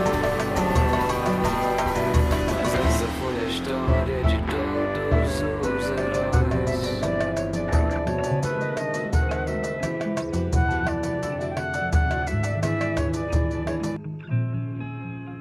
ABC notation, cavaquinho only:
X:1
M:4/4
L:1/16
Q:1/4=86
K:D
V:1 name="Cavaquinho"
[DABd] [ABd] z [ABd]2 [ABd] [DABd] [ABd] [EGBd] [GBd] z [GBd]2 [GBd] [EGBd] [GBd] | [EAc] z4 z [EAc] z [EAc] z4 [EAc] z2 | [FABd] [ABd] z [ABd] [FABd] [ABd] [FABd] [ABd] [E^GBd] [GBd] z [GBd]2 [GBd]2 [GBd] | [^DAB^d] [ABd] z [ABd] [DABd] [ABd] [DABd] [ABd] [EGBf] [GBf] z [GBf]2 [GBf]2 [GBf] |
[EAdf] [Adf] z [Adf] [EAdf] [Adf] [EAdf] [Adf] [E^GBd] [GBd] z [GBd]2 [GBd]2 [GBd] |]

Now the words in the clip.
Mas essa foi a história de todos os heróis.